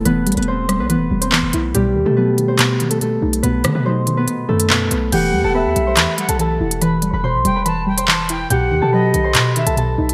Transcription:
<<
  \new Staff \with { instrumentName = "Flute" } { \time 4/4 \key e \minor \tempo 4 = 142 r1 | r1 | r1 | fis''4 e''4. fis''8 r4 |
r4. g''8 a''8 g''8 a''8 g''8 | fis''4 dis''4. e''8 r4 | }
  \new Staff \with { instrumentName = "Harp" } { \time 4/4 \key e \minor <b b'>8. <b b'>16 <c' c''>8. <b b'>16 <b b'>8. <c' c''>16 <b b'>4 | <g g'>8. <a a'>16 <b b'>8. <c' c''>16 <b b'>8. <a a'>16 <a a'>4 | <b b'>8. <b b'>16 <dis' c''>8. <b b'>8. <a a'>8 <b b'>4 | <g' g''>8. <a' a''>16 <b' b''>8. <c'' c'''>16 <b' b''>8. <a' a''>16 <a' a''>4 |
<b' b''>8. <b' b''>16 <c'' c'''>8. <b' b''>16 <b' b''>8. <c'' c'''>16 <b' b''>4 | <g' g''>8. <a' a''>16 <b' b''>8. <c'' c'''>16 <b' b''>8. <a' a''>16 <a' a''>4 | }
  \new Staff \with { instrumentName = "Synth pluck" } { \clef bass \time 4/4 \key e \minor <e g e'>8 g4 g8 e8 g8 e8 e'8 | b,8 dis8 fis8 dis8 b,8 dis8 b,8 dis'8 | b,8 dis8 fis8 dis8 b,8 dis8 b,8 b8 | e8 g8 b8 g8 e8 g8 e8 e'8 |
e8 g8 b,8 g8 e8 g8 e8 e'8 | b,8 dis8 fis8 dis8 b,8 dis8 b,8 dis'8 | }
  \new Staff \with { instrumentName = "808-style bass" } { \clef bass \time 4/4 \key e \minor e,,8 g,,16 e,,4 b,,16. e,,16. e,,8. e,,16 b,,8 | b,,8 dis,16 b,2~ b,8. b,,8 | b,,8 dis16 b,4.~ b,16 fis,4 b,,8 | e,,8 e,16 e,,8 e,16 b,,8 e,16 r8 b,,8. e,,8~ |
e,,8. e,,8 b,,16 e,,2~ e,,8 | b,,8 dis,16 b,8. b,,8 b,8. b,,8. b,,8 | }
  \new DrumStaff \with { instrumentName = "Drums" } \drummode { \time 4/4 hh8 hh32 hh32 hh32 hh32 r8 <hh ss>8 hh8. hh16 hc8 hh8 | hh4 r8 hh8 <hc hh>8 hh16 hh16 hh8. hh16 | hh8 <hh ss>8 r8 hh8 hh8. hh16 hc8 hh8 | <cymc hh>4 r8 hh8 <hc hh>8 hh16 hh16 hh8. hh16 |
hh8 hh8 r8 hh8 hh8. hh16 hc8 hh8 | hh4 r8 hh8 <hc hh>8 hh16 hh16 hh8. hh16 | }
>>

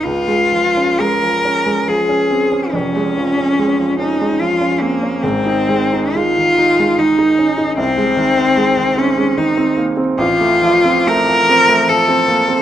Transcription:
<<
  \new Staff \with { instrumentName = "Cello" } { \time 3/4 \key des \major \tempo 4 = 73 f'4 bes'4 aes'4 | des'4. ees'8 f'8 bes8 | c'4 f'4 ees'4 | c'4. des'8 ees'8 r8 |
\key f \major f'4 bes'4 a'4 | }
  \new Staff \with { instrumentName = "Grand piano" } { \clef bass \time 3/4 \key des \major des,16 aes16 f16 des'16 aes16 f16 des'16 aes16 f16 des'16 c'16 des'16 | <f,, f,>16 aes16 f16 des'16 aes16 f16 des'16 aes16 f16 des'16 c'16 des'16 | <aes,, aes,>16 ees'16 aes16 ees'16 aes16 ees16 ees'16 aes16 ees16 ees'16 des'16 ees'16 | c,16 aes16 ees16 c'16 aes16 ees16 c'16 aes16 ees16 c'16 bes16 c'16 |
\key f \major a,,16 a16 f16 c'16 a16 f16 c'16 a16 f16 c'16 bes16 c'16 | }
>>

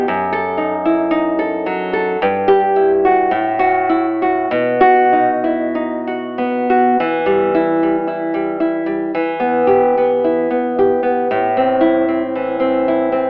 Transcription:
\new Staff \with { instrumentName = "Nylon-string guitar" } { \time 2/4 \key e \minor \tempo 4 = 56 << { r16 a'8 r4 r16 | r16 g'8 r8 fis'8 r16 | r16 fis'8 r4 r16 | r8 e'8 r4 |
r8 g'8 r4 | r8 e'8 r4 | } \\ { fis,8 dis'16 e'16 dis'16 a'16 fis16 a'16 | g,8 e'16 fis'16 a,8 e'16 fis'16 | b,8 dis'16 e'16 dis'16 fis'16 b16 fis'16 | e16 g8 g16 e'16 g16 e'16 g16 |
e16 b8 b16 e'16 b16 g'16 b16 | a,16 c'8 c'16 e16 c'16 e'16 c'16 | } >> }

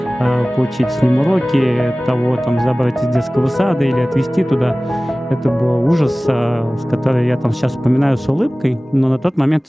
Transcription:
<<
  \new Staff \with { instrumentName = "Grand piano" } { \time 4/4 \key gis \minor \tempo 4 = 155 gis''8 b'8 dis''4 dis''8 cis''4 b'8 | gis'8 dis''8 b'4 dis''8 gis''4 dis''8 | e''8 gis'8 b'4 b'8 ais'4 gis'8 | e''8 gis''8 e''4 cis''4 b'8 gis'8 |
gis'2. r4 | r1 | }
  \new Staff \with { instrumentName = "String section" } { \clef bass \time 4/4 \key gis \minor <b, dis gis dis'>1~ | <b, dis gis dis'>1 | <b, e gis e'>1~ | <b, e gis e'>1 |
<b, dis gis dis'>1~ | <b, dis gis dis'>1 | }
>>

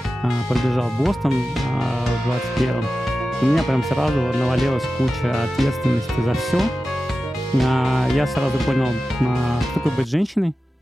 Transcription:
<<
  \new Staff \with { instrumentName = "Trumpet" } { \time 4/4 \key bes \minor \tempo 4 = 119 aes'4 aes'4 bes'4 bes'4 | bes'8 c''4 des''4. bes'4 | c''4 c''4 a'4 c''4 | bes'8 c''4 des''4 r8 bes'4 |
c''4 c''4 aes'4 bes'4 | }
  \new Staff \with { instrumentName = "Clean electric guitar" } { \time 4/4 \key bes \minor ges'8 aes'8 c''4. bes'8 aes'8 f'8 | f'8 f'8 aes'8 aes'8 bes'8 aes'8 aes'8 f'8 | f'8 f'8 a'8 a'8 bes'8 a'8 a'8 c''8 | ges'8 ges'8 aes'8 aes'8 bes'8 aes'8 ges'8 f'8 |
f'8 aes'8 aes'8 c''8 bes'8 aes'8 c''8 des''8 | }
  \new Staff \with { instrumentName = "Twelve-string acoustic guitar" } { \time 4/4 \key bes \minor r1 | <bes, f aes des' f' bes'>4. <aes des' f' bes'>8. <aes des' f' bes'>16 <aes des' f' bes'>8 <aes des' f' bes'>8 <aes des' f' bes'>8 | <f c' ees' a'>4. <f c' ees' a'>8. <c' ees' a'>16 <f c' ees' a'>8 <f c' ees' a'>8 <f c' ees' a'>8 | <ges des' ees' bes'>4. <ges des' ees' bes'>8. <des' ees' bes'>16 <ges des' ees' bes'>8 <ges des' ees' bes'>8 <ges des' ees' bes'>8 |
<des aes c' f' aes'>4. <aes c' f' aes'>8. <c' f' aes'>16 <aes c' f' aes'>8 <aes c' f' aes'>8 <aes c' f' aes'>8 | }
  \new Staff \with { instrumentName = "Picked electric bass" } { \clef bass \time 4/4 \key bes \minor aes,,8 r16 aes,,16 aes,,8 aes,,8 aes,,8 bes,,8 aes,,8 aes,,8 | bes,,8 r16 bes,,16 bes,,8 bes,,8 bes,,8 c,8 bes,,8 ges,,8 | f,,8 r16 f,,16 f,,8 f,,8 f,,8 ges,,8 f,,8 f,,8 | ges,,8 r16 ges,,16 ges,,8 ges,,8 ges,,8 aes,,8 ges,,8 c,8 |
des,8 r16 des,16 des,8 des,8 des,8 ees,8 des,8 aes,,8 | }
  \new DrumStaff \with { instrumentName = "Drums" } \drummode { \time 4/4 <hh bd>8 hho8 <hh bd sn>8 hho8 <hh bd>8 hho8 <hh bd sn>8 hho8 | <cymc bd>8 hho8 <hh bd sn>8 hho8 <hh bd>8 hho8 <hh bd sn>8 hho8 | <hh bd>8 hho8 <hh bd sn>8 hho8 <hh bd>8 hho8 <hh bd sn>8 hho8 | <hh bd>8 hho8 <hh bd sn>8 hho8 <hh bd>8 hho8 <hh bd sn>8 hho8 |
<hh bd>8 hho8 <hh bd sn>8 hho8 <hh bd>8 hho8 <hh bd sn>8 hho8 | }
>>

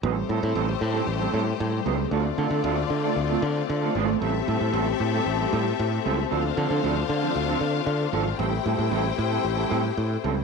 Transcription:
<<
  \new Staff \with { instrumentName = "String section" } { \time 4/4 \key a \minor \tempo 4 = 115 <a g' c''>1 | <a f' d''>1 | <c' a' e''>1 | <d' c'' f''>1 |
<e' c'' g''>1 | }
  \new Staff \with { instrumentName = "Clean electric guitar" } { \time 4/4 \key a \minor <g c' e' a'>8 <g c' e' a'>16 <g c' e' a'>16 <g c' e' a'>16 r8 <g c' e' a'>16 r16 <g c' e' a'>16 <g c' e' a'>16 r8. <g c' e' a'>8 | <a c' f' a'>16 r16 <a c' f' a'>16 <a c' f' a'>16 <a c' f' a'>16 r8 <a c' f' a'>16 r16 <a c' f' a'>16 r8. <a c' f' a'>16 <a c' f' a'>8 | <g c' e' a'>16 r16 <g c' e' a'>16 <g c' e' a'>16 <g c' e' a'>16 r8 <g c' e' a'>16 r16 <g c' e' a'>16 <g c' e' a'>16 r8. <g c' e' a'>16 r16 | <f c' d' a'>16 r16 <f c' d' a'>16 <f c' d' a'>16 <f c' d' a'>16 r8 <f c' d' a'>16 r16 <f c' d' a'>16 r4 <f c' d' a'>16 r16 |
<g c' e' a'>16 r16 <g c' e' a'>16 <g c' e' a'>16 <g c' e' a'>16 r8 <g c' e' a'>16 r16 <g c' e' a'>16 <g c' e' a'>16 r8. <g c' e' a'>16 r16 | }
  \new Staff \with { instrumentName = "String section" } { \time 4/4 \key a \minor << { <g c'>1 | <d f'>1 | g'1 | <d f'>1 |
g'1 | } \\ { a1~ | a1~ | a1~ | a1~ |
a1 | } >> }
  \new Staff \with { instrumentName = "Fingered electric bass" } { \clef bass \time 4/4 \key a \minor a,,8 a,16 a,16 a,,8 a,8 a,,8 a,8 a,8 cis,8 | d,8 d16 d16 d,8 d8 d,8 d8 d8 gis,,8 | a,,8 a,16 a,16 a,,8 a,8 a,,8 a,8 a,8 cis,8 | d,8 d16 d16 d,8 d8 d,8 d8 d8 gis,,8 |
a,,8 a,16 a,16 a,,8 a,8 a,,8 a,8 a,8 cis,8 | }
>>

